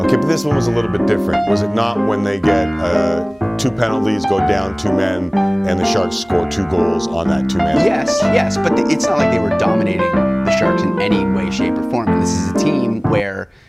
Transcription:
0.03 0.36 G3 soft
0.03 0.37 C4 soft
0.03 0.37 C#4 soft
0.03 0.37 D#4 soft
0.03 0.37 F4 medium
0.03 0.79 C5 medium
0.51 0.93 A#1 medium
0.99 1.33 G3 medium
0.99 1.33 C4 soft
0.99 1.33 C#4 medium
0.99 1.32 D#4 soft
0.99 1.33 F4 medium
1.33 1.48 F5 loud
1.47 1.89 G#2 medium
1.47 1.94 D#5 medium
1.95 2.29 G#3 medium
1.95 2.29 C4 soft
1.95 2.29 G4 medium
1.95 2.42 C5 medium
2.43 2.85 D#2 medium
2.48 2.91 F5 medium
2.90 3.26 G#3 medium
2.90 3.26 C4 soft
2.90 3.26 G4 medium
2.90 2.93 D5 medium
2.95 3.69 D#5 medium
3.41 3.82 A1 medium
3.88 4.22 A3 medium
3.88 4.22 C4 soft
3.88 4.22 G4 medium
4.24 4.38 G5 medium
4.38 4.79 D2 medium
4.38 4.83 F#5 medium
4.85 5.18 C4 medium
4.85 5.18 D4 soft
4.85 5.19 D#4 medium
4.85 5.19 F#4 medium
4.89 5.32 D5 medium
5.33 5.75 G2 medium
5.33 5.75 G3 medium
5.33 5.80 G5 medium
5.81 6.15 A3 soft
5.81 6.15 A#3 soft
5.81 6.15 F4 soft
5.81 6.15 G4 medium
5.81 6.58 F5 medium
6.30 6.71 D2 medium
6.77 7.11 A3 medium
6.77 7.11 A#3 medium
6.77 7.11 F4 medium
6.77 7.11 G4 medium
7.25 7.67 C2 medium
7.59 7.74 F5 medium
7.73 8.07 A3 soft
7.73 8.07 A#3 soft
7.73 8.07 C4 soft
7.73 8.07 D4 medium
7.73 8.07 E4 medium
7.73 8.06 E5 medium
8.08 8.22 D5 medium
8.20 8.64 G1 medium
8.20 8.23 D#5 medium
8.25 8.54 E5 medium
8.56 8.71 G4 medium
8.69 9.03 A3 medium
8.69 9.03 A#3 medium
8.69 9.04 C4 medium
8.69 9.04 D4 medium
8.69 9.04 E4 medium
8.69 9.02 A#4 medium
9.04 9.19 D5 medium
9.18 9.60 F2 medium
9.18 9.60 A3 medium
9.18 9.50 E5 loud
9.51 9.66 D5 medium
9.65 9.99 F3 medium
9.65 9.99 G3 soft
9.65 9.99 A3 soft
9.65 9.99 E4 medium
9.65 9.98 C#5 medium
9.99 10.14 C5 medium
10.13 10.56 C2 medium
10.13 10.46 D5 medium
10.47 10.63 E5 loud
10.62 10.96 F3 medium
10.62 10.96 G3 medium
10.62 10.96 A3 medium
10.62 10.96 E4 medium
10.62 10.95 C5 medium
10.97 11.12 B4 medium
11.11 11.52 C2 medium
11.11 11.88 A#4 medium
11.59 11.92 A#3 medium
11.59 11.93 C4 soft
11.59 11.93 D#4 medium
12.07 12.49 F2 medium
12.07 12.49 A3 medium
12.54 12.88 G3 medium
12.54 12.88 A3 medium
12.54 12.89 D4 medium
12.54 12.89 D#4 medium
12.54 12.89 F4 medium
13.04 13.20 A#1 medium
13.04 13.20 D3 medium

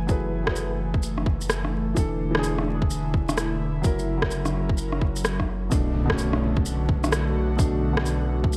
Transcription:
0.00 1.95 F#1 medium
0.00 1.97 E3 loud
0.00 0.07 F#3 medium
0.00 3.84 A3 medium
0.00 0.08 E4 medium
0.00 0.09 G#4 medium
0.00 0.10 A4 medium
0.00 0.11 B4 loud
0.00 3.84 B4 medium
0.00 2.72 G#5 medium
0.07 0.42 F#3 medium
0.07 0.43 E4 medium
0.07 0.44 G#4 medium
0.07 0.44 A4 medium
0.07 kick loud
0.07 shaker soft
0.11 0.45 B4 medium
0.44 1.93 F#3 medium
0.44 1.94 E4 medium
0.44 1.95 G#4 medium
0.44 kick medium
0.44 cross-stick loud
0.50 1.96 A4 medium
0.50 1.97 B4 medium
0.56 shaker soft
0.94 kick medium
1.03 shaker medium
1.18 cross-stick medium
1.26 kick loud
1.41 shaker medium
1.50 cross-stick loud
1.50 shaker medium
1.65 cross-stick medium
1.94 3.82 E1 medium
1.94 3.84 D3 medium
1.94 2.29 E3 medium
1.94 2.31 D4 medium
1.94 2.32 A4 medium
1.94 kick loud
1.94 shaker medium
2.18 7.21 E4 medium
2.31 3.80 E3 medium
2.35 3.82 D4 medium
2.35 3.84 G#4 loud
2.35 cross-stick loud
2.44 shaker medium
2.58 cross-stick medium
2.82 kick loud
2.90 shaker medium
3.14 kick loud
3.29 cross-stick medium
3.29 shaker medium
3.37 cross-stick medium
3.37 shaker medium
3.82 5.70 F#1 medium
3.82 5.72 C#3 loud
3.82 4.16 F#3 medium
3.82 4.19 E4 medium
3.82 kick loud
3.82 shaker medium
3.86 4.20 A#4 loud
3.99 shaker soft
4.17 5.67 F#3 medium
4.17 5.72 F#3 medium
4.21 5.69 E4 medium
4.21 kick medium
4.21 cross-stick loud
4.26 5.71 A#4 medium
4.31 5.72 A#4 medium
4.31 shaker medium
4.45 cross-stick medium
4.45 shaker soft
4.69 kick loud
4.78 shaker medium
4.92 cross-stick medium
5.01 kick medium
5.16 shaker medium
5.25 cross-stick loud
5.25 shaker medium
5.40 kick medium
5.40 cross-stick medium
5.70 8.56 B1 medium
5.70 6.04 B2 medium
5.70 8.56 D3 loud
5.70 6.06 A3 medium
5.70 kick loud
5.70 impact medium
5.70 shaker medium
5.74 6.07 D4 medium
5.81 8.56 A3 medium
6.05 7.55 B2 medium
6.05 8.56 F#4 medium
6.10 7.57 A3 medium
6.10 7.59 C#4 loud
6.10 kick medium
6.10 cross-stick loud
6.18 8.56 B4 medium
6.18 shaker medium
6.33 cross-stick medium
6.57 kick loud
6.66 shaker medium
6.89 kick loud
7.04 cross-stick medium
7.04 shaker medium
7.12 cross-stick loud
7.12 shaker medium
7.57 7.92 B2 medium
7.57 7.94 A3 medium
7.57 7.95 D4 loud
7.57 kick loud
7.57 shaker medium
7.93 8.56 B2 medium
7.93 8.56 A3 medium
7.97 8.56 D4 medium
7.97 cross-stick loud
8.06 shaker medium
8.44 kick loud
8.53 shaker medium

